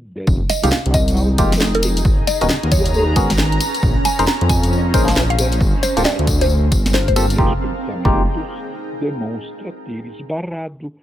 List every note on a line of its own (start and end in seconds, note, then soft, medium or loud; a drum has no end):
0.27 0.40 F1 loud
0.27 2.68 D#4 loud
0.27 kick loud
0.27 tambourine soft
0.50 0.61 D#5 medium
0.50 snare soft
0.50 closed hi-hat loud
0.50 tambourine loud
0.59 2.68 G#4 medium
0.63 0.71 C2 medium
0.63 0.69 G#3 medium
0.63 0.69 A#3 medium
0.63 0.69 D#4 medium
0.63 0.69 F4 medium
0.63 0.69 G4 medium
0.63 0.69 F5 medium
0.63 closed hi-hat medium
0.63 tambourine soft
0.72 0.81 F5 medium
0.72 snare loud
0.86 1.37 C2 loud
0.86 closed hi-hat medium
0.94 1.08 D#5 medium
0.94 kick loud
0.94 closed hi-hat loud
0.94 tambourine loud
1.01 4.43 A#5 medium
1.08 closed hi-hat medium
1.08 tambourine medium
1.17 tambourine soft
1.38 2.04 F1 medium
1.38 1.53 G#3 medium
1.38 1.53 A#3 medium
1.38 1.53 D#4 medium
1.38 1.53 F4 medium
1.38 1.53 G4 medium
1.38 kick loud
1.38 closed hi-hat loud
1.38 tambourine medium
1.52 snare medium
1.52 closed hi-hat medium
1.52 tambourine medium
1.60 snare loud
1.60 tambourine soft
1.75 1.84 A#4 medium
1.75 closed hi-hat medium
1.83 closed hi-hat loud
1.83 tambourine medium
1.97 closed hi-hat medium
1.97 tambourine medium
2.05 2.17 G#1 loud
2.05 5.61 C#4 medium
2.05 kick loud
2.05 tambourine soft
2.27 2.39 D#5 medium
2.27 snare soft
2.27 closed hi-hat loud
2.27 tambourine loud
2.41 2.49 D#1 medium
2.41 2.47 B3 medium
2.41 2.47 C#4 medium
2.41 2.47 F#4 medium
2.41 2.47 G#4 medium
2.41 2.47 A#4 medium
2.41 2.50 D#5 medium
2.41 closed hi-hat medium
2.41 tambourine medium
2.49 snare loud
2.49 tambourine soft
2.63 3.15 D#2 loud
2.63 closed hi-hat medium
2.72 3.35 C#5 medium
2.72 kick loud
2.72 closed hi-hat loud
2.72 tambourine loud
2.85 closed hi-hat medium
2.85 tambourine medium
2.94 tambourine soft
3.16 3.59 G#1 medium
3.16 3.31 B3 medium
3.16 3.31 C#4 medium
3.16 3.31 F#4 medium
3.16 3.31 G#4 medium
3.16 3.31 A#4 medium
3.16 kick loud
3.16 closed hi-hat loud
3.16 tambourine medium
3.30 snare medium
3.30 closed hi-hat medium
3.30 tambourine medium
3.38 snare loud
3.38 tambourine soft
3.52 closed hi-hat medium
3.61 closed hi-hat loud
3.61 tambourine loud
3.74 6.30 C5 medium
3.74 closed hi-hat medium
3.74 tambourine medium
3.83 3.95 A#1 loud
3.83 kick loud
3.83 tambourine soft
4.05 4.16 G#5 medium
4.05 snare soft
4.05 closed hi-hat loud
4.05 tambourine loud
4.19 4.26 F1 medium
4.19 4.25 C#4 medium
4.19 4.25 D#4 medium
4.19 4.25 G#4 medium
4.19 4.25 A#4 medium
4.19 4.25 C5 medium
4.19 4.24 A#5 medium
4.19 closed hi-hat medium
4.19 tambourine medium
4.27 4.36 A#5 medium
4.27 snare loud
4.27 tambourine soft
4.41 4.93 F2 loud
4.41 closed hi-hat medium
4.49 4.64 G#5 medium
4.49 kick loud
4.49 closed hi-hat loud
4.49 tambourine loud
4.63 closed hi-hat medium
4.63 tambourine medium
4.73 tambourine soft
4.94 5.59 A#1 medium
4.94 5.09 C#4 medium
4.94 5.09 D#4 medium
4.94 5.09 G#4 medium
4.94 5.09 A#4 medium
4.94 5.09 C5 medium
4.94 kick loud
4.94 closed hi-hat loud
4.94 tambourine medium
5.08 snare medium
5.08 closed hi-hat medium
5.08 tambourine medium
5.16 snare loud
5.16 tambourine soft
5.30 5.39 F5 medium
5.30 closed hi-hat medium
5.39 closed hi-hat loud
5.39 tambourine loud
5.52 closed hi-hat medium
5.52 tambourine medium
5.61 5.73 G1 loud
5.61 7.39 C4 medium
5.61 kick loud
5.61 tambourine soft
5.74 7.38 A#4 medium
5.83 5.97 C5 medium
5.83 snare soft
5.83 closed hi-hat loud
5.83 tambourine loud
5.97 6.04 D1 medium
5.97 6.03 A#3 medium
5.97 6.03 C4 medium
5.97 6.03 F4 medium
5.97 6.03 G4 medium
5.97 6.03 A4 medium
5.97 closed hi-hat medium
5.97 tambourine medium
6.05 6.39 D5 loud
6.05 snare loud
6.19 6.70 D2 loud
6.19 closed hi-hat medium
6.27 kick loud
6.27 closed hi-hat loud
6.27 tambourine loud
6.41 6.50 C5 medium
6.41 closed hi-hat medium
6.41 tambourine medium
6.49 tambourine soft
6.72 7.37 G1 medium
6.72 kick loud
6.72 closed hi-hat loud
6.72 tambourine loud
6.86 snare medium
6.86 closed hi-hat medium
6.86 tambourine medium
6.94 7.03 C5 medium
6.94 snare loud
6.94 tambourine soft
7.08 7.13 C5 medium
7.08 kick medium
7.08 closed hi-hat medium
7.16 7.26 A#3 loud
7.16 7.26 C4 medium
7.16 7.26 F4 medium
7.16 7.26 G4 medium
7.16 7.26 A4 loud
7.16 closed hi-hat loud
7.16 tambourine loud
7.30 closed hi-hat medium
7.30 tambourine medium
7.38 7.53 F1 loud
7.38 7.53 G#3 medium
7.38 7.53 A#3 medium
7.38 9.12 D#4 medium
7.38 7.53 D#4 medium
7.38 7.53 F4 medium
7.38 7.53 G4 loud
7.38 kick loud
7.47 9.12 G#4 medium
7.54 9.12 G5 medium
7.59 9.12 A#5 medium
8.05 8.26 F1 loud
8.05 8.23 G#3 medium
8.05 8.23 A#3 medium
8.05 8.23 D#4 medium
8.05 8.23 F4 medium
8.05 8.23 G4 loud
8.05 kick loud